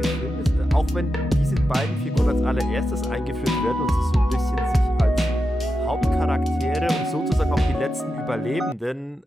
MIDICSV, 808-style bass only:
0, 0, Header, 1, 2, 480
1, 0, Start_track
1, 0, Key_signature, 5, "minor"
1, 0, Tempo, 857143
1, 1458, Time_signature, 4, 2, 24, 8
1, 4884, End_track
2, 0, Start_track
2, 0, Title_t, "808-style bass"
2, 0, Program_c, 0, 38
2, 0, Note_on_c, 0, 37, 119
2, 236, Note_off_c, 0, 37, 0
2, 259, Note_on_c, 0, 37, 106
2, 719, Note_off_c, 0, 37, 0
2, 738, Note_on_c, 0, 49, 106
2, 980, Note_on_c, 0, 44, 99
2, 988, Note_off_c, 0, 49, 0
2, 1118, Note_on_c, 0, 49, 105
2, 1126, Note_off_c, 0, 44, 0
2, 1213, Note_off_c, 0, 49, 0
2, 1218, Note_on_c, 0, 35, 100
2, 2156, Note_off_c, 0, 35, 0
2, 2178, Note_on_c, 0, 39, 105
2, 2311, Note_off_c, 0, 39, 0
2, 2320, Note_on_c, 0, 35, 105
2, 2646, Note_off_c, 0, 35, 0
2, 2659, Note_on_c, 0, 35, 99
2, 2792, Note_off_c, 0, 35, 0
2, 2799, Note_on_c, 0, 35, 101
2, 3356, Note_off_c, 0, 35, 0
2, 3380, Note_on_c, 0, 39, 115
2, 3839, Note_off_c, 0, 39, 0
2, 4099, Note_on_c, 0, 39, 105
2, 4232, Note_off_c, 0, 39, 0
2, 4240, Note_on_c, 0, 39, 93
2, 4335, Note_off_c, 0, 39, 0
2, 4884, End_track
0, 0, End_of_file